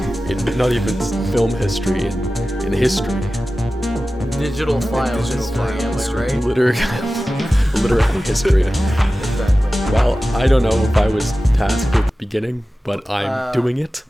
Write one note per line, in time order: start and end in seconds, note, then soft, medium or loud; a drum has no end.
0.00 3.56 G1 medium
0.00 0.08 G2 medium
0.00 3.54 G3 medium
0.00 0.10 A#3 medium
0.00 3.54 D4 medium
0.00 0.10 D4 medium
0.00 4.83 F4 medium
0.00 6.49 F4 medium
0.00 0.10 F4 medium
0.00 0.10 G4 medium
0.00 3.54 A#4 medium
0.00 6.53 A#4 medium
0.00 shaker soft
0.14 shaker soft
0.26 0.30 F2 medium
0.26 shaker soft
0.33 3.58 G5 medium
0.38 0.49 A#2 medium
0.38 shaker medium
0.52 shaker soft
0.63 shaker soft
0.76 0.89 G2 medium
0.76 shaker soft
0.87 1.02 G3 medium
0.87 shaker medium
1.00 1.07 G2 medium
1.00 1.14 A#3 medium
1.00 1.14 D4 medium
1.00 1.14 F4 medium
1.00 1.14 A4 medium
1.00 shaker soft
1.12 1.22 G3 loud
1.12 shaker soft
1.25 1.31 G2 loud
1.25 shaker soft
1.36 1.47 A#2 medium
1.36 shaker medium
1.50 shaker soft
1.61 1.72 G2 loud
1.61 shaker soft
1.74 shaker soft
1.86 2.00 G3 loud
1.86 shaker medium
1.98 2.05 G2 medium
1.98 2.07 A#3 medium
1.98 2.07 D4 medium
1.98 2.07 F4 medium
1.98 2.07 G4 medium
1.98 shaker soft
2.11 shaker soft
2.23 2.27 F2 medium
2.23 shaker soft
2.35 2.45 A#2 medium
2.35 shaker medium
2.48 shaker soft
2.59 2.68 G4 medium
2.59 shaker soft
2.72 2.86 G2 medium
2.72 2.80 G4 medium
2.72 shaker soft
2.84 2.98 G3 medium
2.84 shaker medium
2.97 3.03 G2 medium
2.97 3.10 A#3 medium
2.97 3.10 D4 medium
2.97 3.10 F4 medium
2.97 3.10 A4 loud
2.97 shaker soft
3.09 3.19 G3 loud
3.09 shaker soft
3.21 3.28 G2 loud
3.21 shaker soft
3.33 3.44 A#2 medium
3.33 shaker medium
3.47 shaker soft
3.58 6.53 A#1 medium
3.58 3.68 A#2 loud
3.58 6.50 A#3 medium
3.58 6.53 C#4 medium
3.58 6.50 G#4 medium
3.58 6.50 C#5 medium
3.58 shaker soft
3.71 shaker soft
3.82 3.97 A#3 loud
3.82 shaker medium
3.95 4.02 A#2 medium
3.95 4.04 C#4 medium
3.95 4.04 F4 medium
3.95 4.04 G#4 medium
3.95 4.04 A#4 medium
3.95 shaker soft
4.07 shaker soft
4.14 6.53 G#5 medium
4.20 4.24 G#2 medium
4.20 shaker soft
4.32 4.42 C#3 medium
4.32 shaker medium
4.45 shaker soft
4.57 shaker soft
4.69 4.82 A#2 medium
4.69 shaker soft
4.81 4.95 A#3 medium
4.81 shaker medium
4.94 5.00 A#2 medium
4.94 5.07 C#4 medium
4.94 5.07 F4 medium
4.94 5.07 G#4 medium
4.94 5.07 C5 medium
4.94 shaker soft
5.05 5.16 A#3 loud
5.05 shaker soft
5.18 5.25 A#2 loud
5.18 shaker soft
5.30 5.41 C#3 medium
5.30 shaker medium
5.43 shaker soft
5.55 5.65 A#2 loud
5.55 shaker soft
5.68 shaker soft
5.79 5.93 A#3 loud
5.79 shaker medium
5.92 5.98 A#2 medium
5.92 6.00 C#4 medium
5.92 6.00 F4 medium
5.92 6.00 G#4 medium
5.92 6.00 A#4 medium
5.92 shaker soft
6.04 shaker soft
6.16 6.20 G#2 medium
6.16 shaker soft
6.28 6.39 C#3 medium
6.28 shaker medium
6.42 shaker soft
6.53 swell medium
6.66 6.79 A#2 medium
6.77 6.85 A#3 medium
6.90 6.97 A#2 medium
7.02 7.13 A#3 loud
7.15 7.21 A#3 loud
7.27 7.41 C#3 loud
7.27 snare medium
7.39 7.46 F3 loud
7.39 snare medium
7.51 7.84 G1 loud
7.51 7.62 G2 loud
7.51 11.41 G3 medium
7.51 11.41 D4 medium
7.51 12.09 F4 medium
7.51 11.41 A#4 medium
7.51 kick loud
7.51 crash loud
7.51 shaker soft
7.65 shaker soft
7.76 7.90 G3 loud
7.76 11.45 G5 medium
7.76 cross-stick medium
7.76 open hi-hat loud
7.76 shaker medium
7.89 8.21 G1 medium
7.89 7.95 G2 medium
7.89 shaker soft
8.01 kick loud
8.01 clap loud
8.01 shaker soft
8.13 8.17 F2 medium
8.13 clap soft
8.13 shaker soft
8.25 8.44 F1 loud
8.25 8.36 A#2 medium
8.25 open hi-hat loud
8.25 shaker medium
8.38 shaker soft
8.50 8.60 G1 loud
8.50 kick loud
8.50 shaker soft
8.62 8.76 G2 medium
8.62 shaker soft
8.74 9.07 D2 medium
8.74 8.89 G3 medium
8.74 open hi-hat loud
8.74 shaker medium
8.87 8.94 G2 medium
8.87 shaker soft
8.99 9.09 G3 loud
8.99 kick loud
8.99 clap loud
8.99 shaker soft
9.12 9.44 G1 medium
9.12 9.18 G2 loud
9.12 shaker soft
9.23 9.34 A#2 medium
9.23 cross-stick medium
9.23 open hi-hat loud
9.23 shaker medium
9.37 shaker soft
9.48 9.81 G1 loud
9.48 9.59 G2 loud
9.48 kick loud
9.48 shaker soft
9.61 shaker soft
9.73 9.87 G3 loud
9.73 cross-stick medium
9.73 open hi-hat loud
9.73 shaker medium
9.85 10.18 G1 medium
9.85 9.92 G2 medium
9.85 clap soft
9.85 shaker soft
9.97 kick loud
9.97 clap loud
9.97 shaker soft
10.10 10.14 F2 medium
10.10 shaker soft
10.22 10.41 F1 loud
10.22 10.32 A#2 medium
10.22 open hi-hat loud
10.22 shaker medium
10.35 shaker soft
10.46 10.56 G1 loud
10.46 10.55 G4 medium
10.46 kick loud
10.46 shaker soft
10.59 10.72 G2 medium
10.59 10.67 G4 medium
10.59 shaker soft
10.71 11.04 D2 loud
10.71 10.85 G3 medium
10.71 open hi-hat loud
10.71 shaker medium
10.84 10.90 G2 medium
10.84 shaker soft
10.95 11.06 G3 loud
10.95 kick loud
10.95 clap loud
10.95 shaker soft
11.08 11.41 G1 medium
11.08 11.15 G2 loud
11.08 shaker soft
11.20 11.31 A#2 medium
11.20 cross-stick medium
11.20 open hi-hat loud
11.20 shaker medium
11.33 shaker soft
11.45 11.78 A#1 loud
11.45 11.55 A#2 loud
11.45 12.09 A#3 medium
11.45 12.09 C#4 medium
11.45 12.09 G#4 medium
11.45 12.09 C#5 medium
11.45 kick loud
11.45 shaker soft
11.58 shaker soft
11.69 11.83 A#3 loud
11.69 cross-stick medium
11.69 open hi-hat loud
11.69 shaker medium
11.82 12.09 A#1 medium
11.82 11.89 A#2 medium
11.82 shaker soft
11.94 kick loud
11.94 clap loud
11.94 shaker soft